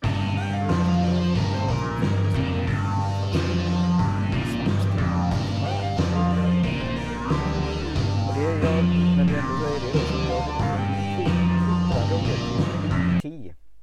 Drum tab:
HH |oooooooo|oooooooo|oooooooo|oooooooo|
SD |--o---o-|--o---o-|--o---o-|--o---o-|
BD |o---oo-o|o---oo-o|o---o---|o---o---|

HH |oooooooo|
SD |--o---o-|
BD |o---oo-o|